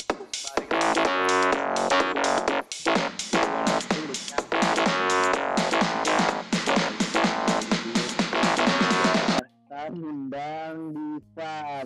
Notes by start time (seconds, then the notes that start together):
0.10 kick, closed hi-hat
0.34 open hi-hat
0.47 closed hi-hat
0.57 kick, closed hi-hat
0.71 A1, kick
0.81 open hi-hat
0.95 A1, closed hi-hat
1.05 F#2, kick, closed hi-hat
1.29 open hi-hat
1.43 closed hi-hat
1.52 F#1, kick, closed hi-hat
1.76 open hi-hat
1.90 F#2, closed hi-hat
2.00 kick, closed hi-hat
2.14 F#1
2.24 open hi-hat
2.38 kick, closed hi-hat
2.48 F#1, kick, closed hi-hat
2.72 open hi-hat
2.85 A1, closed hi-hat
2.95 F#1, kick, snare, closed hi-hat, shaker
3.19 open hi-hat, shaker
3.33 A1, snare, closed hi-hat, shaker
3.43 kick, closed hi-hat, shaker
3.67 snare, open hi-hat, shaker
3.81 closed hi-hat, shaker
3.91 kick, snare, closed hi-hat, shaker
4.14 open hi-hat, shaker
4.28 closed hi-hat, shaker
4.38 kick, closed hi-hat, shaker
4.52 A1, kick
4.62 snare, open hi-hat, shaker
4.76 A1, closed hi-hat, shaker
4.86 F#2, kick, snare, closed hi-hat, shaker
5.10 open hi-hat, shaker
5.24 closed hi-hat, shaker
5.33 F#1, kick, closed hi-hat, shaker
5.57 snare, open hi-hat, shaker
5.71 A1, closed hi-hat, shaker
5.81 kick, snare, closed hi-hat, shaker
6.05 G#1, open hi-hat, shaker
6.19 snare, closed hi-hat, shaker
6.29 kick, closed hi-hat, shaker
6.53 snare, open hi-hat, shaker
6.66 F#1, closed hi-hat, shaker
6.76 kick, snare, closed hi-hat, shaker
7.00 snare, open hi-hat, shaker
7.14 A1, closed hi-hat, shaker
7.24 kick, snare, closed hi-hat, shaker
7.48 snare, open hi-hat, shaker
7.62 closed hi-hat, shaker
7.71 kick, snare, closed hi-hat, shaker
7.95 snare, open hi-hat, shaker
8.09 closed hi-hat, shaker
8.19 kick, snare, closed hi-hat, shaker
8.33 A1, kick
8.43 snare, open hi-hat, shaker
8.57 A1, closed hi-hat, shaker
8.67 F#2, kick, snare, closed hi-hat, shaker
8.81 snare
8.91 snare, open hi-hat, shaker
9.04 snare, closed hi-hat, shaker
9.14 F#1, kick, snare, closed hi-hat, shaker
9.28 snare